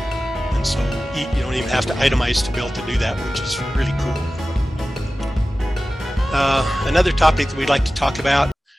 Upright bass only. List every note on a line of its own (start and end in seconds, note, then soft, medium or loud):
0.00 0.11 G#1 medium
0.11 0.31 A#1 loud
0.35 0.49 E1 medium
0.52 0.86 F#1 loud
0.92 1.27 G#1 medium
1.33 1.67 A#1 loud
1.73 1.93 G#1 loud
1.97 2.11 F#1 medium
2.14 2.48 G#1 loud
2.54 2.96 A#1 medium
2.95 3.29 G#1 medium
3.35 3.55 B1 medium
3.58 3.75 B1 medium
3.75 4.16 C#2 loud
4.16 4.50 E2 medium
4.56 4.90 B1 loud
4.97 5.31 G#1 medium
5.37 5.71 G#1 loud
5.77 6.12 B1 medium
6.17 6.52 A#1 medium
6.58 6.78 G#1 loud
6.81 6.96 E1 medium
6.98 7.32 F#1 loud
7.39 7.73 E1 medium
7.79 7.99 G#1 medium
8.03 8.17 A#1 medium
8.20 8.40 C#2 loud
8.43 8.52 F#1 medium